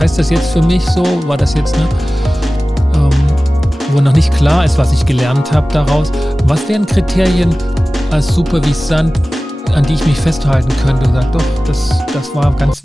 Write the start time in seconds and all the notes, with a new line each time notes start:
Already playing: F#5
0.00 G#1 A#3 C4 D#4 F#4 A#4 C6, kick, closed hi-hat, shaker
0.04 G#4
0.18 snare, closed hi-hat
0.36 C5, snare, closed hi-hat, shaker
0.45 snare
0.52 G#1 A#3 C4 D#4 F#4 A#4, closed hi-hat, shaker
0.62 snare, shaker
0.70 closed hi-hat, shaker
0.79 shaker
0.87 D#2 F#5, kick, closed hi-hat
0.96 F#5, snare, shaker
1.05 snare, closed hi-hat, shaker
1.22 closed hi-hat
1.31 shaker
1.36 G#1 A#3 C4 D#4, kick, closed hi-hat, shaker
1.41 F#4 A#4
1.56 snare, closed hi-hat
1.65 C5
1.74 snare, closed hi-hat, shaker
1.82 snare
1.89 G#1 A#3 C4 D#4 F#4 G#4, kick, closed hi-hat, shaker
2.00 snare, shaker
2.08 G#1, closed hi-hat, shaker
2.17 shaker
2.23 A#3 C4 D#4 D#5, kick, closed hi-hat
2.27 F#4 A#4
2.34 shaker
2.42 snare, closed hi-hat, shaker
2.60 closed hi-hat
2.69 shaker
2.74 C#2 A#3 C#4 F4 F5 C#6, kick, closed hi-hat, shaker
2.78 G#4 A#4
2.94 snare, closed hi-hat
3.11 snare, closed hi-hat, shaker
3.20 snare
3.27 C#2 A#3 C#4 F4 G#4 C#5, closed hi-hat, shaker
3.38 snare, shaker
3.46 closed hi-hat, shaker
3.55 shaker
3.63 G#1, kick, closed hi-hat
3.72 snare, shaker
3.80 snare, closed hi-hat, shaker
3.98 closed hi-hat
4.07 shaker
4.12 C#2 A#3 C#4 F4, kick, closed hi-hat, shaker
4.16 G#4 C#5
4.32 snare, closed hi-hat, shaker
4.49 snare, closed hi-hat, shaker
4.58 snare
4.65 C#2 A#3 C#4 F4 G#4 A#4, kick, closed hi-hat, shaker
4.76 snare, shaker
4.84 C#2, closed hi-hat, shaker
4.93 shaker
5.01 A#1, kick, closed hi-hat
5.10 shaker
5.18 snare, closed hi-hat, shaker
5.26 A#3 C#4 F4 G#4 A#4
5.34 A#3 C#4 F4 G#4 A#4, closed hi-hat
5.45 shaker
5.50 F#1 A#3 C#4 F4 F6, kick, closed hi-hat, shaker
5.54 F#4 A#4
5.70 snare, closed hi-hat
5.87 C#5, snare, closed hi-hat, shaker
5.96 snare
6.03 F#1 A#3 C#4 F4 F#4 C#5, closed hi-hat, shaker
6.14 G#4, snare, shaker
6.22 closed hi-hat, shaker
6.31 shaker
6.39 C#2, kick, closed hi-hat
6.48 snare, shaker
6.56 snare, closed hi-hat, shaker
6.74 closed hi-hat
6.83 shaker
6.88 F#1 A#3 C#4 F4, kick, closed hi-hat, shaker
6.92 F#4 C#5
7.08 snare, closed hi-hat
7.25 F#4, snare, closed hi-hat, shaker
7.34 snare
7.41 F#1 A#3 C#4 F4 F#4 A#4, kick, closed hi-hat, shaker
7.51 snare, shaker
7.60 F#1, closed hi-hat, shaker
7.69 shaker
7.74 A#3 C#4 F4, kick, closed hi-hat
7.78 F#4 C#5
7.86 shaker
7.94 snare, closed hi-hat, shaker
8.11 closed hi-hat
8.20 shaker
8.26 D#1 A#3 C#4 D#4 D#6, kick, closed hi-hat, shaker
8.30 F#4 A#4
8.46 snare, closed hi-hat
8.63 snare, closed hi-hat, shaker
8.72 snare
8.79 D#1 A#3 C#4 D#4 F#4 C5, closed hi-hat, shaker
8.89 snare, shaker
8.98 closed hi-hat, shaker
9.07 shaker
9.15 A#1, kick, closed hi-hat
9.24 snare, shaker
9.32 snare, closed hi-hat, shaker
9.49 closed hi-hat
9.58 shaker
9.64 D#1 A#3 C#4 D#4, kick, closed hi-hat, shaker
9.68 F#4 C5
9.84 snare, closed hi-hat
10.01 snare, closed hi-hat, shaker
10.10 snare
10.17 D#1 A#3 C#4 D#4 F#4 A#4, kick, closed hi-hat, shaker
10.27 snare, shaker
10.36 D#1, closed hi-hat, shaker
10.45 shaker
10.53 kick, closed hi-hat
10.62 shaker
10.70 A#1, snare, closed hi-hat, shaker
10.78 A#3 C#4 D#4 F#4 A#4
10.86 F#1 A#3 C#4 D#4 F#4 A#4, closed hi-hat
10.96 shaker
11.02 G#1 A#3 C4 D#4 A#4 F#5 C6, kick, closed hi-hat, shaker
11.06 F#4 G#4
11.22 snare, closed hi-hat
11.39 C5, snare, closed hi-hat, shaker
11.48 snare
11.55 G#1 A#3 C4 D#4 F#4 A#4, closed hi-hat, shaker
11.65 snare, shaker
11.73 closed hi-hat, shaker
11.82 shaker
11.91 D#2 F#5, kick, closed hi-hat
12.00 F#5, snare, shaker
12.08 snare, closed hi-hat, shaker
12.25 closed hi-hat
12.34 shaker
12.40 G#1 A#3 C4 D#4, kick, closed hi-hat, shaker
12.44 F#4 A#4
12.60 snare, closed hi-hat
12.69 C5